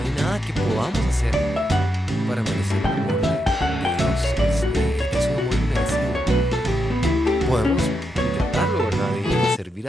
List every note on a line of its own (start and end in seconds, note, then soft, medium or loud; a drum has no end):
0.00 0.16 B1 loud
0.00 snare soft
0.18 0.55 A1 loud
0.18 0.29 D3 medium
0.18 0.30 A3 medium
0.18 0.30 C4 medium
0.18 0.30 F#4 medium
0.18 0.30 A4 medium
0.18 kick soft
0.18 hi-hat pedal medium
0.18 ride medium
0.43 ride medium
0.55 0.78 G1 loud
0.55 0.77 D3 medium
0.55 0.78 F#3 medium
0.55 1.62 B3 medium
0.55 0.78 B3 medium
0.55 1.62 D4 medium
0.55 0.78 D4 medium
0.55 1.62 F#4 medium
0.55 1.62 G4 medium
0.55 0.78 G4 medium
0.55 1.62 B4 medium
0.55 kick soft
0.55 ride medium
0.69 snare soft
0.80 muted upright bass stroke soft
0.80 snare medium
0.94 1.31 B1 loud
0.94 1.05 D3 medium
0.94 1.06 F#3 medium
0.94 1.05 B3 medium
0.94 1.06 D4 medium
0.94 1.06 G4 medium
0.94 kick soft
0.94 hi-hat pedal medium
0.94 ride medium
1.31 1.69 D2 loud
1.31 1.53 D3 medium
1.31 1.54 F#3 medium
1.31 1.54 B3 medium
1.31 1.54 D4 medium
1.31 1.54 G4 medium
1.31 1.56 D5 medium
1.31 kick soft
1.31 ride medium
1.56 1.70 E5 loud
1.69 2.07 F#2 loud
1.69 1.81 D3 medium
1.69 1.81 F#3 medium
1.69 1.81 B3 medium
1.69 1.82 D4 medium
1.69 1.82 G4 medium
1.69 2.06 F#5 medium
1.69 kick soft
1.69 hi-hat pedal medium
1.69 ride medium
1.94 ride medium
2.08 2.45 A2 loud
2.08 2.30 C#3 medium
2.08 2.30 E3 medium
2.08 2.30 A3 medium
2.08 2.30 C#4 medium
2.08 2.30 G4 medium
2.08 kick soft
2.08 ride medium
2.45 2.83 G2 loud
2.45 2.57 C#3 medium
2.45 2.57 E3 medium
2.45 2.57 A3 medium
2.45 2.57 C#4 medium
2.45 2.58 G4 medium
2.45 kick soft
2.45 hi-hat pedal medium
2.45 ride medium
2.70 3.19 A3 medium
2.70 3.20 C#4 medium
2.70 3.20 E4 medium
2.70 3.20 G4 medium
2.70 3.20 A4 medium
2.70 ride medium
2.84 3.21 A2 medium
2.84 3.06 C#3 medium
2.84 3.06 E3 medium
2.84 3.06 A3 medium
2.84 3.06 C#4 medium
2.84 3.06 G4 medium
2.84 3.08 G5 loud
2.84 high tom medium
2.97 high tom medium
3.09 3.22 B4 medium
3.09 floor tom medium
3.22 3.45 E2 medium
3.22 3.34 C#3 medium
3.22 3.34 E3 medium
3.22 3.34 A3 medium
3.22 3.34 C#4 medium
3.22 3.35 G4 medium
3.22 3.46 E5 medium
3.22 snare medium
3.22 hi-hat pedal medium
3.46 3.60 G5 loud
3.46 kick medium
3.46 crash medium
3.60 3.83 D2 medium
3.60 3.82 D3 medium
3.60 3.82 F#3 medium
3.60 4.66 A3 medium
3.60 3.82 A3 medium
3.60 4.66 C#4 medium
3.60 3.83 C#4 medium
3.60 4.66 D4 medium
3.60 4.66 F#4 medium
3.60 3.82 F#4 medium
3.60 4.66 A4 medium
3.60 3.84 F#5 loud
3.60 kick soft
3.84 3.98 G5 loud
3.84 muted upright bass stroke soft
3.98 4.36 B1 loud
3.98 4.10 D3 medium
3.98 4.10 F#3 medium
3.98 4.10 A3 medium
3.98 4.10 C#4 medium
3.98 4.10 F#4 medium
3.98 4.23 E5 medium
3.98 kick soft
3.98 hi-hat pedal medium
3.98 ride medium
4.23 4.37 C#5 medium
4.23 ride medium
4.36 4.73 A1 medium
4.36 4.58 D3 medium
4.36 4.58 F#3 medium
4.36 4.59 A3 medium
4.36 4.59 C#4 medium
4.36 4.59 F#4 medium
4.36 4.61 D5 loud
4.36 kick soft
4.36 ride medium
4.62 4.75 F#4 medium
4.74 5.11 C#2 medium
4.74 4.86 D3 medium
4.74 4.86 F#3 medium
4.74 4.86 A3 medium
4.74 4.86 C#4 medium
4.74 4.87 F#4 medium
4.74 4.99 A4 medium
4.74 kick soft
4.74 hi-hat pedal medium
4.74 ride medium
4.99 5.13 C#5 loud
4.99 ride medium
5.12 5.49 B1 medium
5.12 5.34 B2 medium
5.12 5.34 F#3 medium
5.12 5.34 A3 medium
5.12 5.34 D4 medium
5.12 5.35 F#4 medium
5.12 5.37 D5 loud
5.12 kick soft
5.12 ride medium
5.38 5.53 F#4 medium
5.51 5.88 A1 loud
5.51 5.62 B2 medium
5.51 5.62 F#3 medium
5.51 5.63 A3 medium
5.51 5.63 D4 medium
5.51 5.63 F#4 medium
5.51 5.75 A4 medium
5.51 kick soft
5.51 hi-hat pedal medium
5.51 ride medium
5.75 6.24 A3 medium
5.75 6.24 B3 medium
5.75 6.24 D4 medium
5.75 6.24 F#4 medium
5.75 6.24 A4 medium
5.75 5.89 C#5 medium
5.75 ride medium
5.89 6.26 C#2 medium
5.89 6.10 B2 medium
5.89 6.10 F#3 medium
5.89 6.10 A3 medium
5.89 6.11 D4 medium
5.89 6.11 F#4 medium
5.89 6.14 D5 medium
5.89 kick soft
5.89 ride medium
6.15 6.27 C#5 medium
6.27 6.63 B1 loud
6.27 6.38 B2 medium
6.27 6.38 F#3 medium
6.27 6.39 A3 medium
6.27 6.39 D4 medium
6.27 6.39 F#4 loud
6.27 6.52 B4 loud
6.27 kick soft
6.27 hi-hat pedal soft
6.27 ride medium
6.51 6.68 A4 loud
6.51 snare soft
6.51 ride medium
6.64 7.01 A1 medium
6.64 6.86 C#3 medium
6.64 6.87 E3 medium
6.64 6.87 A3 medium
6.64 6.87 C#4 medium
6.64 6.87 G4 medium
6.64 6.90 G4 medium
6.64 kick soft
6.64 ride medium
6.90 7.03 B3 medium
7.02 7.39 D2 loud
7.02 7.14 C#3 medium
7.02 7.14 E3 medium
7.02 7.14 A3 medium
7.02 7.14 C#4 medium
7.02 7.27 E4 medium
7.02 7.14 G4 medium
7.02 kick soft
7.02 hi-hat pedal medium
7.02 ride medium
7.25 7.38 A3 medium
7.25 7.39 C#4 medium
7.25 7.39 E4 medium
7.25 7.39 G4 medium
7.25 7.42 G4 loud
7.25 7.39 A4 medium
7.25 ride medium
7.40 7.77 C#2 medium
7.40 7.62 C#3 medium
7.40 7.62 E3 medium
7.40 7.62 A3 medium
7.40 7.62 C#4 medium
7.40 7.65 F#4 medium
7.40 7.62 G4 medium
7.40 kick soft
7.40 ride medium
7.65 7.73 C#4 loud
7.77 8.15 E2 loud
7.77 7.89 C#3 medium
7.77 7.89 E3 medium
7.77 8.00 A3 medium
7.77 7.90 A3 medium
7.77 8.00 C#4 medium
7.77 7.90 C#4 medium
7.77 8.00 E4 medium
7.77 8.00 G4 medium
7.77 7.90 G4 medium
7.77 8.00 B4 medium
7.77 kick soft
7.77 hi-hat pedal medium
7.77 ride medium
8.02 ride medium
8.15 8.53 D2 loud
8.15 8.37 D3 medium
8.15 8.38 F#3 medium
8.15 8.38 B3 medium
8.15 8.38 F#4 medium
8.15 8.38 B4 medium
8.15 8.41 C#5 medium
8.15 kick soft
8.15 ride medium
8.39 8.53 A3 medium
8.39 8.53 B3 medium
8.39 8.53 D4 medium
8.39 8.53 F#4 medium
8.39 8.53 A4 medium
8.39 8.54 D5 loud
8.39 kick medium
8.53 8.91 F#2 loud
8.53 8.65 D3 medium
8.53 8.65 F#3 medium
8.53 8.66 B3 medium
8.53 8.66 F#4 medium
8.53 8.66 B4 medium
8.53 8.79 B4 medium
8.53 kick soft
8.53 hi-hat pedal medium
8.53 ride medium
8.80 8.88 A4 loud
8.90 9.29 A2 medium
8.90 9.13 D3 medium
8.90 9.13 F#3 medium
8.90 9.14 B3 medium
8.90 9.14 F#4 medium
8.90 9.14 B4 medium
8.90 kick soft
8.90 ride medium
9.24 9.32 E3 medium
9.24 9.32 G#4 medium
9.30 9.57 B2 loud
9.30 9.42 D3 medium
9.30 9.42 F#3 medium
9.30 9.57 F#3 medium
9.30 9.42 B3 medium
9.30 9.42 F#4 medium
9.30 9.57 A4 loud
9.30 9.42 B4 loud
9.30 hi-hat pedal medium
9.43 snare medium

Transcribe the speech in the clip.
hay nada que podamos hacer para merecer el amor de, Dios. Es, es, un amor inmerecido. Podemos intentarlo, ¿verdad? Y servir